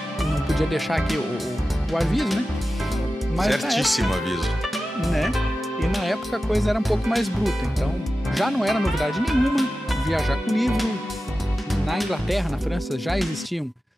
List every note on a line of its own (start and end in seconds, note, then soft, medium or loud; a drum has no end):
0.00 7.72 C3 medium
0.00 2.87 E3 medium
0.00 0.45 G3 medium
0.00 0.45 D4 medium
0.00 2.87 D4 medium
0.00 0.46 E4 medium
0.00 7.72 G4 medium
0.00 0.46 C5 medium
0.00 0.20 D5 medium
0.19 0.33 C2 loud
0.19 1.97 E5 loud
0.19 kick loud
0.19 open hi-hat medium
0.19 tambourine medium
0.37 0.46 C#2 loud
0.37 closed hi-hat medium
0.48 0.64 D2 loud
0.48 2.27 G3 medium
0.48 0.67 D4 medium
0.48 2.27 D4 medium
0.48 0.67 E4 medium
0.48 2.27 E4 medium
0.48 0.68 G4 medium
0.48 0.68 C5 medium
0.48 2.28 C5 medium
0.48 kick loud
0.48 closed hi-hat medium
0.48 tambourine medium
0.79 closed hi-hat medium
0.97 1.07 E2 loud
0.97 1.10 D4 medium
0.97 1.10 E4 medium
0.97 1.10 G4 medium
0.97 1.10 C5 medium
0.97 kick medium
0.97 closed hi-hat medium
1.10 snare loud
1.10 clap loud
1.10 closed hi-hat medium
1.10 tambourine medium
1.40 1.47 D2 soft
1.40 open hi-hat medium
1.40 tambourine medium
1.58 1.68 D2 medium
1.58 kick medium
1.58 closed hi-hat medium
1.70 1.85 D2 loud
1.70 kick loud
1.70 closed hi-hat medium
1.70 tambourine medium
1.89 snare medium
2.00 2.15 D3 loud
2.00 kick loud
2.00 snare medium
2.00 closed hi-hat medium
2.00 tambourine medium
2.18 2.31 D4 medium
2.18 2.31 E4 medium
2.18 2.31 G4 medium
2.18 2.31 C5 medium
2.18 closed hi-hat soft
2.30 2.38 D2 soft
2.30 2.91 G3 medium
2.30 2.91 D4 medium
2.30 2.91 E4 medium
2.30 2.92 C5 medium
2.30 snare loud
2.30 clap medium
2.30 closed hi-hat medium
2.30 tambourine loud
2.49 2.59 D2 medium
2.61 kick loud
2.61 open hi-hat medium
2.61 tambourine medium
2.79 2.89 G#1 loud
2.79 2.92 D4 medium
2.79 2.92 E4 medium
2.79 2.92 G4 medium
2.79 2.92 C5 medium
2.79 closed hi-hat medium
2.90 3.06 A1 loud
2.90 5.29 A3 medium
2.90 7.72 A3 medium
2.90 5.30 C4 medium
2.90 7.72 C4 medium
2.90 5.30 G4 medium
2.90 3.00 A4 medium
2.90 kick loud
2.90 closed hi-hat medium
2.90 tambourine medium
2.99 5.34 C5 medium
3.21 kick medium
3.21 closed hi-hat medium
3.40 3.50 G1 medium
3.40 3.52 C4 medium
3.40 3.52 G4 medium
3.40 3.52 A4 medium
3.40 3.53 B4 medium
3.40 closed hi-hat medium
3.52 snare loud
3.52 clap medium
3.52 closed hi-hat medium
3.52 tambourine medium
3.82 3.90 A1 soft
3.82 4.01 C4 medium
3.82 4.01 G4 medium
3.82 4.01 A4 medium
3.82 4.01 B4 medium
3.82 closed hi-hat medium
3.82 tambourine medium
4.01 4.10 A1 medium
4.01 4.43 C5 loud
4.01 kick medium
4.01 closed hi-hat medium
4.13 closed hi-hat medium
4.13 tambourine medium
4.31 4.36 A1 soft
4.42 4.57 A1 medium
4.42 4.61 C4 medium
4.42 4.62 G4 medium
4.42 4.62 A4 medium
4.42 4.62 B4 medium
4.42 4.59 B4 loud
4.42 kick loud
4.42 snare medium
4.42 closed hi-hat medium
4.42 tambourine medium
4.61 4.69 D5 loud
4.61 closed hi-hat soft
4.73 5.23 E5 loud
4.73 snare loud
4.73 clap medium
4.73 closed hi-hat medium
4.73 tambourine medium
5.03 5.18 G1 loud
5.03 kick loud
5.03 open hi-hat medium
5.03 tambourine medium
5.22 5.31 G#1 loud
5.22 5.28 D5 loud
5.22 closed hi-hat medium
5.33 5.48 A1 loud
5.33 7.72 A3 medium
5.33 5.52 C4 medium
5.33 7.72 C4 medium
5.33 5.52 G4 medium
5.33 7.73 G4 medium
5.33 5.53 A4 medium
5.33 5.53 B4 loud
5.33 7.43 C5 loud
5.33 7.73 C5 medium
5.33 kick loud
5.33 closed hi-hat medium
5.33 tambourine medium
5.64 closed hi-hat medium
5.82 5.92 C2 medium
5.82 5.95 C4 medium
5.82 5.95 G4 medium
5.82 5.95 A4 medium
5.82 5.95 B4 medium
5.82 kick medium
5.82 closed hi-hat medium
5.94 snare loud
5.94 clap loud
5.94 closed hi-hat medium
5.94 tambourine loud
6.24 6.32 A1 soft
6.24 closed hi-hat medium
6.24 tambourine medium
6.43 6.53 A1 medium
6.43 kick medium
6.43 closed hi-hat medium
6.55 6.69 A1 loud
6.55 kick loud
6.55 closed hi-hat medium
6.55 tambourine medium
6.85 7.00 A2 loud
6.85 kick loud
6.85 snare medium
6.85 closed hi-hat medium
6.85 tambourine medium
7.03 7.16 C4 medium
7.03 7.16 G4 medium
7.03 7.16 A4 medium
7.03 7.16 B4 medium
7.03 closed hi-hat soft
7.16 7.23 A1 medium
7.16 snare loud
7.16 clap medium
7.16 closed hi-hat medium
7.16 tambourine medium
7.34 7.43 A1 loud
7.45 7.64 C4 medium
7.45 7.64 G4 medium
7.45 7.65 A4 medium
7.45 7.65 B4 medium
7.45 kick medium
7.45 open hi-hat medium
7.45 tambourine medium
7.64 7.74 C#2 medium
7.64 closed hi-hat medium
7.76 7.91 D2 loud
7.76 12.57 D3 medium
7.76 10.14 G3 medium
7.76 12.57 G3 medium
7.76 10.16 C4 medium
7.76 10.15 D4 medium
7.76 10.16 E4 medium
7.76 10.15 E4 medium
7.76 kick loud
7.76 closed hi-hat medium
7.76 tambourine medium
8.06 kick medium
8.06 closed hi-hat medium
8.24 8.35 C2 loud
8.24 8.37 D4 medium
8.24 8.37 E4 medium
8.24 8.37 G4 medium
8.24 8.37 C5 medium
8.24 closed hi-hat medium
8.37 snare loud
8.37 clap loud
8.37 closed hi-hat medium
8.37 tambourine medium
8.67 8.75 D2 medium
8.67 8.86 D4 medium
8.67 8.86 E4 medium
8.67 8.86 G4 medium
8.67 8.87 G4 medium
8.67 8.86 C5 medium
8.67 closed hi-hat medium
8.67 tambourine medium
8.85 8.95 D2 loud
8.85 9.29 B4 loud
8.85 kick medium
8.85 closed hi-hat medium
8.97 closed hi-hat medium
8.97 tambourine medium
9.16 9.21 D2 soft
9.27 9.42 D2 loud
9.27 9.47 D4 medium
9.27 9.47 E4 medium
9.27 9.47 G4 medium
9.27 9.47 C5 medium
9.27 9.90 C5 loud
9.27 kick loud
9.27 snare medium
9.27 closed hi-hat medium
9.27 tambourine medium
9.46 closed hi-hat soft
9.58 snare loud
9.58 clap medium
9.58 closed hi-hat medium
9.58 tambourine medium
9.88 10.03 C2 loud
9.88 11.98 B4 loud
9.88 kick loud
9.88 open hi-hat medium
9.88 tambourine medium
10.07 10.16 F#1 medium
10.07 closed hi-hat medium
10.18 10.33 G1 loud
10.18 12.57 G3 medium
10.18 12.59 B3 medium
10.18 10.37 D4 medium
10.18 12.57 D4 medium
10.18 10.37 F#4 medium
10.18 12.59 F#4 medium
10.18 12.58 F#4 medium
10.18 10.37 G4 medium
10.18 10.38 B4 loud
10.18 12.58 B4 medium
10.18 kick loud
10.18 closed hi-hat medium
10.18 tambourine medium
10.49 closed hi-hat medium
10.67 10.77 A1 medium
10.67 10.80 D4 medium
10.67 10.80 F#4 medium
10.67 10.80 G4 medium
10.67 10.80 B4 medium
10.67 kick loud
10.67 closed hi-hat medium
10.79 snare loud
10.79 clap medium
10.79 closed hi-hat medium
10.79 tambourine medium
11.10 11.17 G1 soft
11.10 open hi-hat medium
11.10 tambourine medium
11.28 11.38 G1 medium
11.28 kick medium
11.28 closed hi-hat medium
11.40 11.54 G1 loud
11.40 kick loud
11.40 closed hi-hat medium
11.40 tambourine medium
11.58 snare medium
11.70 11.85 G2 loud
11.70 kick loud
11.70 snare medium
11.70 closed hi-hat medium
11.70 tambourine medium
11.88 12.01 D4 medium
11.88 12.01 F#4 medium
11.88 12.01 G4 medium
11.88 12.01 B4 medium
11.88 closed hi-hat medium
12.00 12.08 A1 soft
12.00 snare loud
12.00 clap medium
12.00 closed hi-hat medium
12.00 tambourine loud
12.19 12.28 A1 loud
12.31 kick loud
12.31 open hi-hat medium
12.31 tambourine medium
12.49 12.59 G#1 loud
12.49 closed hi-hat medium
12.60 13.46 A3 medium
12.60 13.46 C4 medium
12.60 13.46 G4 medium
12.60 13.46 B4 medium
12.60 kick medium
12.60 closed hi-hat medium
12.91 closed hi-hat medium
13.10 kick medium
13.10 closed hi-hat soft
13.21 snare loud
13.21 clap medium
13.21 closed hi-hat medium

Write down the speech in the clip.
Não podia deixar aqui o, o, o aviso, né? Mas Certíssimo aviso. né? E na época a coisa era um pouco mais bruta. Então, já não era novidade nenhuma viajar com livro. Na Inglaterra, na França, já existiam